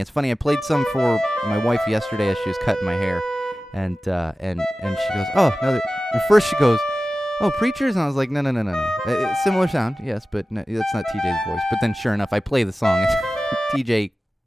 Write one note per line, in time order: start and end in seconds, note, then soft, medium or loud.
0.47 0.59 D5 medium
0.73 0.87 B4 medium
0.86 0.92 D5 medium
0.98 1.25 E5 medium
1.23 1.37 D5 medium
1.37 1.51 C5 medium
1.49 1.70 D5 medium
1.70 1.77 F#5 medium
1.76 1.87 E5 medium
2.01 2.28 C5 medium
2.27 3.51 B4 medium
4.59 4.70 E5 medium
4.85 4.98 C5 medium
4.97 5.09 E5 medium
5.10 5.34 F#5 medium
5.35 5.48 E5 medium
5.48 5.54 D5 medium
5.61 5.85 E5 medium
5.87 6.11 F#5 medium
6.12 6.29 E5 medium
6.30 6.38 E5 soft
6.38 7.64 D5 medium
8.73 8.96 D#5 medium
8.98 9.04 C5 medium
9.11 9.25 D#5 medium
9.24 9.48 G5 medium
9.50 9.62 F#5 medium
10.80 10.91 G5 medium
11.04 11.10 E5 medium
11.18 11.31 G5 medium
11.31 11.42 A5 medium
11.57 11.80 G5 medium
12.84 13.20 E5 medium
13.23 13.35 C5 medium
13.36 13.75 D5 medium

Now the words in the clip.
It's funny. I played some for my wife yesterday as she was cutting my hair, and uh, and and she goes, "Oh, no." First, she goes, "Oh, preachers," and I was like, "No, no, no, no, no." Uh, similar sound, yes, but no, that's not TJ's voice. But then, sure enough, I play the song, and TJ